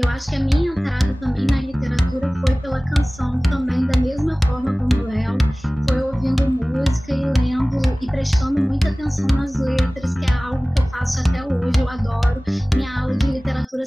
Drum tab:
BD |o-o-o-o-|o-o-o-o-|o-o-o-o-|o-o-o-o-|

BD |o-o-o-o-|o-o-o-o-|o-o-o-o-|